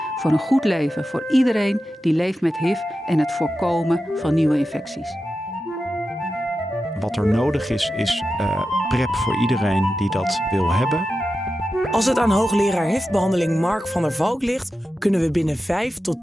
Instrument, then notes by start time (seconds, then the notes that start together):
flute
Already playing: A5
0.18 G5
0.30 E5
0.58 D5
0.85 C5
2.51 A5
2.64 F5
2.91 G5
3.03 A5
3.16 F5
3.46 E5
3.57 D5
3.70 E5
3.95 F5
4.07 G4
4.19 D5
4.47 C5
4.59 D5
4.72 E5
5.00 F5
5.11 G5
5.24 A5
5.53 A#5
5.65 F4
5.79 F5
6.07 G5
6.18 A5
6.31 F5
6.58 E5
6.70 D5
6.82 E5
7.10 F5
7.20 A4
7.32 D5
7.58 C5
7.69 D5
7.81 E5
8.07 F5
8.19 A5
8.31 A#5
8.57 C6
8.68 C6
8.80 A5
9.06 B5
9.18 C6
9.30 A5
9.56 G5
9.69 A5
9.82 B5
10.09 A5
10.21 F5
10.33 A5
10.60 B5
10.70 C6
10.83 A5
11.10 G5
11.20 F5
11.34 G5
11.61 A5
11.73 F#4
11.86 A5
12.15 B5
12.27 C6
12.41 A5
12.69 G5
12.82 E5
13.08 D5
13.36 C5